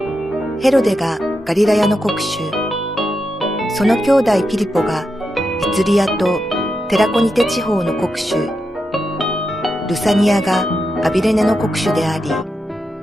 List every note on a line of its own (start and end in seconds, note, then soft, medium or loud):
0.00 1.34 G4 medium
0.05 1.79 D#2 medium
0.05 1.79 D#3 medium
0.31 0.36 A#3 medium
0.31 0.37 D#4 medium
0.31 0.37 G4 medium
0.31 0.37 D#5 medium
0.40 0.51 A#3 medium
0.40 0.52 D#4 medium
0.40 0.52 G4 medium
0.40 0.52 A#4 medium
0.75 0.86 A#3 medium
0.75 0.86 D#4 medium
0.75 0.87 G4 medium
0.75 0.87 C#5 medium
1.19 1.30 A#3 medium
1.19 1.31 D#4 medium
1.19 1.31 G4 medium
1.19 1.31 D#5 medium
1.64 1.75 A#3 medium
1.64 1.75 D#4 medium
1.64 1.75 G4 medium
1.64 1.76 D#5 medium
1.82 3.56 G#1 medium
1.82 3.56 G#2 medium
1.82 1.90 B4 medium
2.08 2.19 G#3 medium
2.08 2.19 D#4 medium
2.08 2.19 F#4 medium
2.08 2.20 B4 medium
2.08 2.52 C#5 loud
2.53 2.64 G#3 medium
2.53 2.64 D#4 medium
2.53 2.64 F#4 medium
2.53 2.64 B4 medium
2.53 2.71 D#5 loud
2.71 2.96 B4 loud
2.97 3.08 G#3 medium
2.97 3.08 D#4 medium
2.97 3.08 F#4 medium
2.97 3.09 G#4 medium
2.97 3.41 C#5 loud
3.41 3.52 G#3 medium
3.41 3.53 D#4 medium
3.41 3.53 F#4 medium
3.41 3.59 B4 medium
3.41 3.53 C#5 medium
3.59 5.34 B1 medium
3.59 5.34 B2 medium
3.59 3.84 A4 medium
3.84 3.97 A3 medium
3.84 3.97 D#4 medium
3.84 3.97 F#4 medium
3.84 4.45 G#4 medium
3.84 3.98 B4 medium
4.30 4.41 A3 medium
4.30 4.41 D#4 medium
4.30 4.42 F#4 medium
4.30 4.42 B4 medium
4.45 4.70 F#4 medium
4.75 4.86 A3 medium
4.75 4.86 D#4 medium
4.75 4.86 F#4 medium
4.75 4.86 G#4 loud
4.93 5.18 D#5 medium
4.93 5.18 A5 medium
5.20 5.62 C#5 medium
5.20 5.62 F#5 medium
5.37 7.11 E2 medium
5.37 7.11 E3 medium
5.37 5.64 B4 medium
5.63 5.74 G#3 medium
5.63 5.74 D#4 medium
5.63 5.75 E4 medium
5.63 5.75 B4 medium
5.63 6.07 C#5 loud
6.08 6.18 G#3 medium
6.08 6.19 D#4 medium
6.08 6.19 E4 medium
6.08 6.19 G#4 medium
6.08 6.13 D#5 loud
6.26 6.53 B4 medium
6.51 6.63 G#3 medium
6.51 6.63 D#4 medium
6.51 6.63 E4 medium
6.51 6.63 F#4 medium
6.51 6.95 D#5 loud
6.95 7.07 G#3 medium
6.95 7.07 D#4 medium
6.95 7.08 E4 medium
6.95 7.08 A#4 medium
6.95 7.13 C#5 medium
7.14 8.89 D#2 medium
7.14 8.89 D#3 medium
7.14 7.21 C#5 medium
7.40 7.51 A#3 medium
7.40 7.52 D#4 medium
7.40 7.52 G4 medium
7.40 7.52 C#5 medium
7.40 8.25 D#5 loud
7.85 7.96 A#3 medium
7.85 7.96 D#4 medium
7.85 7.97 G4 medium
7.85 7.97 C#5 medium
8.30 8.41 A#3 medium
8.30 8.41 D#4 medium
8.30 8.41 G4 medium
8.30 8.41 C#5 loud
8.48 8.73 C#5 medium
8.48 8.73 G5 medium
8.75 9.17 A#4 medium
8.75 9.17 D#5 medium
8.93 9.78 G#1 medium
8.93 9.78 G#2 medium
8.93 9.20 C#5 medium
9.18 9.29 B3 medium
9.18 9.29 F#4 medium
9.18 9.30 G#4 medium
9.18 9.30 D#5 medium
9.18 9.64 D#5 loud
9.62 9.73 B3 medium
9.62 9.74 F#4 medium
9.62 9.74 G#4 medium
9.62 9.74 D#5 medium
9.62 10.07 F#5 loud
9.81 10.66 B1 medium
9.81 10.66 B2 medium
10.06 10.18 B3 medium
10.06 10.18 F#4 medium
10.06 10.18 A4 medium
10.06 10.18 D#5 medium
10.06 10.27 F#5 loud
10.27 10.53 C#5 medium
10.51 10.62 B3 medium
10.51 10.62 F#4 medium
10.51 10.62 A4 medium
10.51 12.26 D#5 medium
10.51 10.63 F#5 medium
10.70 11.55 E2 medium
10.70 11.55 E3 medium
10.95 11.06 B3 medium
10.95 11.07 E4 medium
10.95 11.07 G#4 medium
10.95 11.07 D#5 medium
11.40 11.51 B3 medium
11.40 11.51 E4 medium
11.40 11.51 G#4 medium
11.40 11.52 D#5 loud
11.59 12.43 G#1 medium
11.59 12.43 G#2 medium
11.85 11.95 C4 medium
11.85 11.96 F#4 medium
11.85 11.96 G#4 medium
11.85 11.96 D#5 loud
12.29 12.40 C4 loud
12.29 12.40 F#4 medium
12.29 12.40 G#4 medium
12.29 12.40 C5 loud